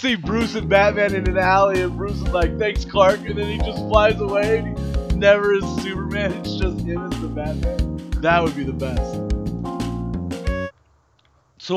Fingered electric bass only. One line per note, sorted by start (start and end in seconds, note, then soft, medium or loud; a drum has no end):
0.08 muted fingered electric bass stroke soft
0.26 0.41 D#2 medium
0.60 0.91 D#2 medium
1.09 1.44 G#2 medium
1.43 1.59 A#1 medium
1.76 2.07 A#1 medium
2.09 2.26 C#2 medium
2.42 2.59 D#2 medium
2.76 muted fingered electric bass stroke soft
2.94 3.09 D#2 medium
3.28 3.59 D#2 medium
3.77 4.12 G#2 medium
4.10 4.27 A#1 medium
4.43 4.75 A#1 medium
4.77 4.94 C#2 medium
5.10 5.27 D#2 medium
5.44 muted fingered electric bass stroke soft
5.61 5.76 D#2 medium
5.95 6.27 D#2 medium
6.45 6.80 G#2 medium
6.79 6.95 A#1 medium
7.11 7.43 A#1 medium
7.44 7.61 C#2 medium
7.79 7.95 D#2 medium
8.13 muted fingered electric bass stroke soft
8.30 8.45 D#2 medium
8.63 8.95 D#2 medium
9.13 9.48 G#2 medium
9.47 9.63 A#1 medium
9.80 10.12 A#1 medium
10.13 10.30 F2 medium
10.47 10.64 F#2 medium